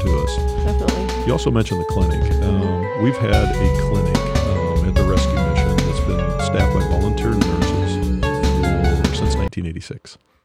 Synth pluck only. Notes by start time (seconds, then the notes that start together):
3.33 F#5
4.35 D5
4.96 C#5
5.37 F5
5.57 F#5
6.19 C#5
6.39 F5
6.59 F#5
7.62 D5
8.23 C#5
8.63 F5
8.84 F#5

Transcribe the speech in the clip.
to us. definitely. You also mentioned the clinic. Mhm. Um, we've had a clinic um, at the rescue mission that's been staffed by volunteer nurses for since 1986